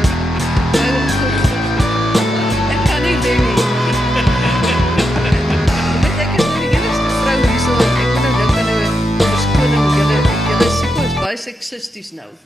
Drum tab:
CC |----------------|----------------|x---------------|----------------|
HH |x-x-x-x-x-x-x-x-|x-x-x-x---------|--o-o-o-o-o-o-o-|o-o-o-o-o-o-o-o-|
SD |----o-------o---|----o-----o-o---|----o-------o---|----o-------o---|
T1 |----------------|--------oo------|----------------|----------------|
T2 |----------------|-------------o--|----------------|----------------|
FT |----------------|---------------o|----------------|----------------|
BD |o--o----o-o-----|o--o----o--o--o-|o-o---o---o-----|o-----o---o-----|